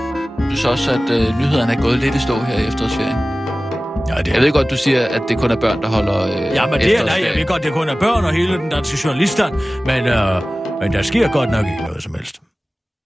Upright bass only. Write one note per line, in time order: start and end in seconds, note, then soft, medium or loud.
0.00 0.14 C#2 loud
0.39 0.86 G#1 medium
1.18 1.54 F2 medium
1.78 2.26 C2 loud
2.58 2.94 C2 loud
3.18 3.66 G2 medium
3.96 4.33 C2 medium
4.57 4.75 G2 medium
5.37 5.73 C2 medium
5.97 6.15 G2 medium
6.75 7.11 F2 medium
7.35 7.53 C2 medium
8.15 8.50 F2 medium
8.75 8.92 C2 medium
9.53 9.89 C2 medium
10.13 10.30 G2 medium
10.90 11.26 C2 loud
11.49 11.67 G2 medium